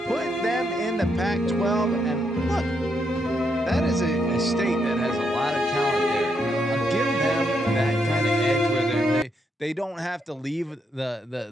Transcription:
0.00 0.07 C4 soft
0.00 1.04 F4 medium
0.00 0.07 G#4 soft
0.00 0.78 G#4 soft
0.00 0.08 C5 soft
0.00 0.98 F5 soft
0.07 0.98 C4 soft
0.07 0.98 G#4 soft
0.07 0.98 C5 soft
1.02 1.45 F2 soft
1.02 2.36 A#3 medium
1.02 2.39 G#4 soft
1.02 2.35 A#4 medium
1.46 1.87 C4 soft
1.46 1.88 G#4 soft
1.46 1.88 C5 soft
1.91 2.32 C4 soft
1.91 2.32 G#4 soft
1.91 2.33 C5 soft
2.35 2.80 E2 soft
2.35 3.68 C4 medium
2.35 2.81 A#4 soft
2.35 3.67 C5 soft
2.81 3.21 C4 soft
2.81 3.21 G4 soft
2.81 3.22 A#4 soft
2.81 3.27 C5 soft
3.25 3.67 C4 soft
3.25 3.67 G4 soft
3.25 3.67 A#4 soft
3.25 3.70 E5 soft
3.69 4.15 F2 soft
3.69 5.10 A#3 medium
3.69 5.10 A#4 medium
3.69 6.36 D#5 soft
4.17 4.60 C4 soft
4.17 4.60 F4 soft
4.17 4.60 G#4 soft
4.64 5.05 C4 soft
4.64 5.05 F4 soft
4.64 5.06 G#4 soft
5.09 5.48 C4 soft
5.09 5.49 F4 soft
5.09 6.40 G#4 medium
5.09 5.49 G#4 soft
5.09 6.38 G#5 medium
5.53 5.91 C4 soft
5.53 5.91 F4 soft
5.53 5.92 G#4 soft
5.96 6.34 C4 soft
5.96 6.35 F4 soft
5.96 6.35 G#4 soft
6.37 6.80 A#2 soft
6.37 7.64 C#4 medium
6.37 7.67 C#5 medium
6.37 7.65 C#5 medium
6.80 7.18 C#4 soft
6.80 7.19 F4 soft
6.80 7.19 A#4 soft
7.23 7.61 C#4 soft
7.23 7.61 F4 soft
7.23 7.61 A#4 soft
7.64 8.06 A2 soft
7.64 8.89 F4 medium
7.64 8.92 C5 soft
7.64 8.94 F5 medium
8.07 8.46 D#4 soft
8.07 8.46 F4 soft
8.07 8.46 C5 soft
8.50 8.88 D#4 soft
8.50 8.88 F4 soft
8.50 8.89 C5 soft
8.92 9.22 A#2 medium
8.92 9.22 D#4 medium
8.92 9.22 C5 medium
8.92 9.22 D#5 medium

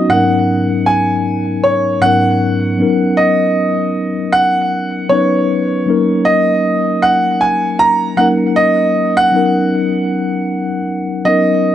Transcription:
0.00 0.10 F#3 medium
0.00 0.12 B3 medium
0.00 0.11 C#4 medium
0.00 0.12 D#4 medium
0.00 0.13 F#4 loud
0.00 0.13 D#5 medium
0.09 1.41 G#2 medium
0.09 1.41 F#3 medium
0.09 0.18 A#3 medium
0.09 1.42 C#4 medium
0.09 1.42 D#4 medium
0.09 0.90 F#5 medium
0.13 1.43 A#4 medium
0.17 1.45 B3 medium
0.86 1.66 G#5 medium
1.64 2.04 C#5 medium
2.01 2.79 G#2 medium
2.01 2.77 F#3 medium
2.01 2.78 B3 medium
2.01 2.79 C#4 medium
2.01 2.80 D#4 medium
2.01 3.21 F#5 loud
2.06 2.81 A#4 medium
2.78 4.10 F#3 medium
2.78 4.10 B3 medium
2.78 4.11 C#4 medium
2.78 4.11 D#4 medium
2.82 4.12 A#4 medium
3.17 4.29 D#5 medium
4.32 5.12 F#5 loud
5.09 5.85 F#3 medium
5.09 5.87 B3 medium
5.09 5.87 C#4 medium
5.09 5.88 D#4 medium
5.09 5.89 B4 medium
5.09 6.29 C#5 medium
5.86 7.18 F#3 medium
5.86 7.18 A#3 medium
5.86 7.19 C#4 medium
5.86 7.19 D#4 medium
5.90 7.20 A#4 medium
6.25 7.05 D#5 medium
7.02 7.42 F#5 medium
7.41 7.77 G#5 medium
7.79 8.19 A#5 loud
8.17 9.17 F#3 medium
8.17 9.18 A#3 medium
8.17 9.18 C#4 medium
8.17 9.19 D#4 medium
8.17 9.19 A#4 medium
8.17 8.26 F#5 medium
8.56 9.13 D#5 medium
9.17 11.32 F#5 loud
9.32 10.64 F#3 medium
9.32 10.64 B3 medium
9.32 10.65 C#4 medium
9.32 10.65 D#4 medium
9.36 10.66 A#4 medium
11.25 11.74 F#3 medium
11.25 11.74 B3 medium
11.25 11.74 C#4 medium
11.25 11.74 D#4 medium
11.25 11.74 A#4 medium
11.25 11.74 D#5 medium

